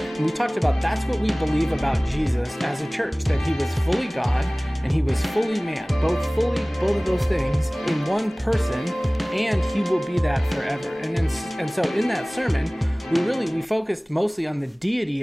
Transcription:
Already playing: string section D3 A3 C4 F4, vibraphone A4 A5
0.15 closed hi-hat
0.28 closed hi-hat
0.49 closed hi-hat
0.62 analog synth bass C2, string section C3 A3, kick, closed hi-hat
0.66 string section E4 G4
0.81 closed hi-hat
0.96 closed hi-hat
1.13 closed hi-hat
1.26 string section C3 A3 E4 G4, snare, closed hi-hat
1.47 closed hi-hat
1.61 closed hi-hat
1.79 analog synth bass A1, closed hi-hat
1.93 analog synth bass E1, kick, closed hi-hat
2.11 closed hi-hat
2.26 kick, closed hi-hat
2.45 string section C3 A3 E4 G4, closed hi-hat
2.61 snare, closed hi-hat
2.79 closed hi-hat
2.92 closed hi-hat
3.12 analog synth bass D2, closed hi-hat
3.25 analog synth bass E2, string section E3 A#3 D4 G4, kick, closed hi-hat
3.45 closed hi-hat
3.59 analog synth bass E2, closed hi-hat
3.77 kick, closed hi-hat
3.92 snare, closed hi-hat
4.10 closed hi-hat
4.24 analog synth bass C2, string section E3 A#3 D4 G4, kick, closed hi-hat
4.42 closed hi-hat
4.59 closed hi-hat
4.75 closed hi-hat
4.90 analog synth bass D2, kick, closed hi-hat
5.08 string section E3 A#3 D4 G4, kick, snare, closed hi-hat
5.24 snare, closed hi-hat
5.42 closed hi-hat
5.55 closed hi-hat
5.76 closed hi-hat
5.88 analog synth bass D2, string section D3 A3 C4 F4, vibraphone D5 D6, kick, closed hi-hat
6.09 closed hi-hat
6.22 vibraphone C5 C6, closed hi-hat
6.41 closed hi-hat
6.55 string section D3 A3 C4 F4, snare, closed hi-hat
6.74 closed hi-hat
6.88 closed hi-hat
7.06 analog synth bass C2, closed hi-hat
7.20 analog synth bass A1, vibraphone C5 C6, kick, closed hi-hat
7.39 closed hi-hat
7.54 kick, closed hi-hat
7.71 string section D3 A3 C4 F4, vibraphone D5 D6, closed hi-hat
7.88 snare, closed hi-hat
8.06 closed hi-hat
8.19 closed hi-hat
8.39 analog synth bass C2, closed hi-hat
8.52 string section D3 A3 C4 F4, vibraphone D5 D6, kick, closed hi-hat
8.72 closed hi-hat
8.87 vibraphone C5 C6, closed hi-hat
9.04 kick, closed hi-hat
9.20 snare, closed hi-hat
9.38 closed hi-hat
9.48 string section D3 A3 C4 F4, closed hi-hat
9.53 kick
9.69 closed hi-hat
9.84 vibraphone C5 C6, closed hi-hat
10.02 closed hi-hat
10.17 kick, closed hi-hat
10.36 string section D3 A3 C4 F4, vibraphone A4 A5, kick, closed hi-hat
10.52 snare, closed hi-hat
10.70 closed hi-hat
10.83 closed hi-hat
11.04 closed hi-hat
11.16 string section C3 A3, kick, closed hi-hat
11.21 string section E4 G4
11.36 closed hi-hat
11.51 closed hi-hat
11.68 closed hi-hat
11.81 string section C3 A3 E4 G4, snare, closed hi-hat
12.02 closed hi-hat
12.15 closed hi-hat
12.33 closed hi-hat
12.48 kick, closed hi-hat
12.66 closed hi-hat
12.81 kick, closed hi-hat
13.00 string section C3 A3 E4 G4, closed hi-hat
13.15 snare, closed hi-hat
13.34 closed hi-hat
13.46 closed hi-hat

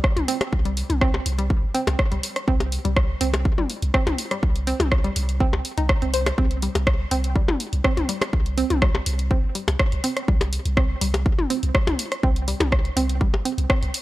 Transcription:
0.04 kick, cross-stick
0.17 sub bass C2, closed hi-hat, mid tom
0.28 synth arpeggio sound C4, open hi-hat
0.41 cross-stick, closed hi-hat, percussion blips
0.53 sub bass C2, kick
0.65 synth arpeggio sound G3, closed hi-hat
0.77 open hi-hat
0.90 sub bass C2, closed hi-hat, mid tom
1.01 synth arpeggio sound C4, kick, cross-stick
1.14 percussion blips
1.26 sub bass C2, open hi-hat
1.38 synth arpeggio sound G3, closed hi-hat
1.50 kick
1.63 sub bass G1
1.74 synth arpeggio sound C4, open hi-hat
1.87 sub bass C2, closed hi-hat, percussion blips
1.99 kick, cross-stick
2.12 sub bass C2, synth arpeggio sound G3, closed hi-hat
2.23 open hi-hat
2.36 cross-stick, closed hi-hat
2.48 sub bass C2, synth arpeggio sound C4, kick
2.60 closed hi-hat, percussion blips
2.72 open hi-hat
2.85 sub bass C2, synth arpeggio sound G3, closed hi-hat
2.96 kick, cross-stick
3.21 sub bass C2, synth arpeggio sound C4, open hi-hat
3.34 closed hi-hat, percussion blips
3.45 kick
3.58 sub bass G1, synth arpeggio sound G3, mid tom
3.70 open hi-hat
3.82 sub bass C2, closed hi-hat
3.94 synth arpeggio sound C4, kick, cross-stick
4.07 sub bass C2, closed hi-hat, mid tom, percussion blips
4.18 open hi-hat
4.31 synth arpeggio sound G3, cross-stick, closed hi-hat
4.43 sub bass C2, kick
4.56 closed hi-hat
4.67 synth arpeggio sound C4, open hi-hat
4.80 sub bass C2, closed hi-hat, mid tom, percussion blips
4.92 kick, cross-stick
5.04 synth arpeggio sound G3, closed hi-hat
5.16 sub bass C2, open hi-hat
5.29 closed hi-hat
5.40 synth arpeggio sound C4, kick
5.53 sub bass C2, percussion blips
5.65 open hi-hat
5.78 sub bass C2, synth arpeggio sound D#4, closed hi-hat
5.89 kick, cross-stick
6.02 sub bass C2, synth arpeggio sound C4, closed hi-hat
6.14 synth arpeggio sound C5, open hi-hat
6.26 cross-stick, closed hi-hat, percussion blips
6.38 sub bass C2, synth arpeggio sound C4, kick
6.51 closed hi-hat
6.62 synth arpeggio sound G3, open hi-hat
6.75 sub bass C2, closed hi-hat, percussion blips
6.87 kick, cross-stick
7.11 sub bass C2, synth arpeggio sound C4, open hi-hat
7.24 closed hi-hat
7.36 synth arpeggio sound G3, kick
7.48 sub bass G1, mid tom, percussion blips
7.60 open hi-hat
7.73 sub bass C2, closed hi-hat
7.84 synth arpeggio sound C4, kick, cross-stick
7.97 sub bass C2, closed hi-hat, mid tom
8.09 synth arpeggio sound G3, open hi-hat
8.22 cross-stick, closed hi-hat, percussion blips
8.33 sub bass C2, kick
8.46 closed hi-hat
8.58 synth arpeggio sound C4, open hi-hat
8.70 sub bass C2, closed hi-hat, mid tom
8.82 synth arpeggio sound G3, kick, cross-stick
8.95 percussion blips
9.06 sub bass C2, open hi-hat
9.19 closed hi-hat
9.31 synth arpeggio sound C4, kick
9.43 sub bass G1
9.55 synth arpeggio sound G3, open hi-hat
9.68 sub bass C2, closed hi-hat, percussion blips
9.79 kick, cross-stick
9.92 sub bass C2, closed hi-hat
10.04 synth arpeggio sound C4, open hi-hat
10.17 cross-stick, closed hi-hat
10.28 sub bass C2, synth arpeggio sound G3, kick
10.41 closed hi-hat, percussion blips
10.53 open hi-hat
10.65 sub bass C2, closed hi-hat
10.77 synth arpeggio sound C4, kick, cross-stick
11.01 sub bass C2, synth arpeggio sound G3, open hi-hat
11.14 closed hi-hat, percussion blips
11.26 kick
11.39 sub bass G1, mid tom
11.50 synth arpeggio sound C4, open hi-hat
11.63 sub bass C2, closed hi-hat
11.75 synth arpeggio sound G3, kick, cross-stick
11.87 sub bass C2, closed hi-hat, mid tom, percussion blips
11.99 open hi-hat
12.12 cross-stick, closed hi-hat
12.23 sub bass C2, synth arpeggio sound C4, kick
12.36 closed hi-hat
12.48 synth arpeggio sound G3, open hi-hat
12.60 sub bass C2, closed hi-hat, mid tom, percussion blips
12.72 kick, cross-stick
12.85 closed hi-hat
12.96 sub bass C2, synth arpeggio sound C4, open hi-hat
13.09 closed hi-hat
13.21 synth arpeggio sound G3, kick
13.34 sub bass G1, percussion blips
13.45 synth arpeggio sound C4, open hi-hat
13.58 sub bass C2, closed hi-hat
13.70 synth arpeggio sound C4, kick, cross-stick
13.82 sub bass C2, closed hi-hat
13.94 open hi-hat

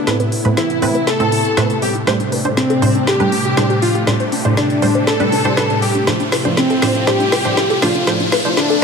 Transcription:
Already playing: supersaw synth A2 C3 A3 B3 E4, riser
0.07 synth pluck A2 A3 C4 B4, snare, closed hi-hat
0.20 synth arpeggio sound B4, closed hi-hat
0.32 synth arpeggio sound E4, open hi-hat
0.45 synth pluck A2 A3 C4 B4, synth arpeggio sound E4, closed hi-hat
0.57 violin section E4, digital synth lead E4, synth arpeggio sound C5, snare, closed hi-hat
0.70 synth arpeggio sound E4, closed hi-hat
0.82 synth pluck A2 A3 C4 B4, synth arpeggio sound E4, open hi-hat
0.95 synth arpeggio sound B4, closed hi-hat
1.07 violin section A4, digital synth lead A4, snare, closed hi-hat
1.20 synth pluck A2 A3 C4 A4, synth arpeggio sound E4, closed hi-hat
1.32 synth arpeggio sound E4, open hi-hat
1.45 closed hi-hat
1.57 synth pluck A2 A3 C4 B4, synth arpeggio sound E4, snare, closed hi-hat
1.70 synth arpeggio sound E4, closed hi-hat
1.82 violin section G4, digital synth lead G4, synth arpeggio sound E5, open hi-hat
1.95 synth arpeggio sound E4, closed hi-hat
2.07 synth pluck A2 G3 D4 C5, supersaw synth D4 G4, synth arpeggio sound C5, snare, closed hi-hat
2.20 synth arpeggio sound D4, closed hi-hat
2.32 synth arpeggio sound B4, open hi-hat
2.45 synth pluck A2 G3 D4 C5, synth arpeggio sound D4, closed hi-hat
2.57 violin section C4, digital synth lead C4, synth arpeggio sound D4, snare, closed hi-hat
2.70 synth arpeggio sound A4, closed hi-hat
2.82 synth pluck A2 G3 D4 C5, synth arpeggio sound D4, open hi-hat
2.95 synth arpeggio sound D4, closed hi-hat
3.07 synth arpeggio sound G4, violin section G4, digital synth lead G4, snare, closed hi-hat
3.20 synth pluck A2 G3 D4 B4, synth arpeggio sound D4, closed hi-hat
3.32 synth arpeggio sound D4, open hi-hat
3.45 synth arpeggio sound G4, closed hi-hat
3.57 synth pluck A2 G3 D4 C5, synth arpeggio sound D4, snare, closed hi-hat
3.70 synth arpeggio sound G4, closed hi-hat
3.82 synth arpeggio sound D4, violin section F4, digital synth lead F4, open hi-hat
3.95 synth arpeggio sound G4, closed hi-hat
4.07 synth pluck A2 G3 D4 C5, synth arpeggio sound D4, snare, closed hi-hat
4.20 synth arpeggio sound C5, closed hi-hat
4.32 synth arpeggio sound D4, open hi-hat
4.45 synth pluck A2 G3 D4 C5, synth arpeggio sound D4, closed hi-hat
4.57 violin section D4, digital synth lead D4, synth arpeggio sound D5, snare, closed hi-hat
4.70 synth arpeggio sound D4, closed hi-hat
4.82 synth pluck A2 G3 D4 C5, synth arpeggio sound D4, open hi-hat
4.95 synth arpeggio sound C5, closed hi-hat
5.07 synth arpeggio sound D4, digital synth lead A4, violin section A4, snare, closed hi-hat
5.20 synth pluck A2 G3 D4 B4, synth arpeggio sound D4, closed hi-hat
5.32 synth arpeggio sound D4, open hi-hat
5.45 synth pluck A2 G3 D4 C5, closed hi-hat
5.57 synth pluck A2 G3 D4 B4, synth arpeggio sound D4, snare, closed hi-hat
5.70 synth arpeggio sound D4, closed hi-hat
5.82 violin section G4, digital synth lead G4, synth arpeggio sound A4, open hi-hat
5.95 synth arpeggio sound D4, closed hi-hat
6.07 synth pluck A2 F3 D4 C5, supersaw synth E4 F4, synth arpeggio sound C5, snare, closed hi-hat
6.20 synth arpeggio sound D4, closed hi-hat
6.32 synth arpeggio sound B4, snare, open hi-hat
6.45 synth pluck A2 F3 D4 C5, synth arpeggio sound D4, closed hi-hat
6.57 violin section C4, digital synth lead C4, synth arpeggio sound D4, snare, closed hi-hat
6.70 synth arpeggio sound A4, closed hi-hat
6.82 synth pluck A2 F3 D4 C5, synth arpeggio sound D4, snare, open hi-hat
6.95 synth arpeggio sound D4, closed hi-hat
7.07 synth pluck A2 F3 D4 C5, violin section G4, digital synth lead G4, synth arpeggio sound C5, snare, closed hi-hat
7.20 synth arpeggio sound D4, closed hi-hat
7.32 synth arpeggio sound B4, snare, open hi-hat
7.45 synth pluck A2 F3 D4 C5, synth arpeggio sound D4, closed hi-hat
7.57 synth arpeggio sound D4, snare, closed hi-hat
7.70 synth arpeggio sound A4, closed hi-hat
7.82 synth pluck A2 F3 D4 C5, synth arpeggio sound D4, violin section F4, digital synth lead F4, snare, open hi-hat
7.95 synth arpeggio sound D4, closed hi-hat
8.07 synth pluck A2 F3 D4 C5, synth arpeggio sound C5, snare, closed hi-hat
8.20 synth arpeggio sound D4, closed hi-hat
8.32 synth arpeggio sound B4, snare, open hi-hat
8.45 synth pluck A2 F3 D4 C5, synth arpeggio sound D4, closed hi-hat
8.57 synth arpeggio sound D4, violin section D4, digital synth lead D4, snare, closed hi-hat
8.70 synth arpeggio sound A4, closed hi-hat

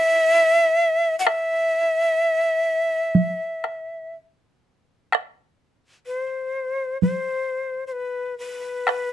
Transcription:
Already playing: shakuhachi E5
1.19 shakuhachi F#5
1.26 shakuhachi E5, taiko rim
3.15 taiko high
3.64 taiko rim
5.13 taiko rim
6.07 shakuhachi C5
7.02 shakuhachi C5, taiko high
7.87 shakuhachi C5
7.92 shakuhachi B4
8.38 shakuhachi B4
8.88 taiko rim

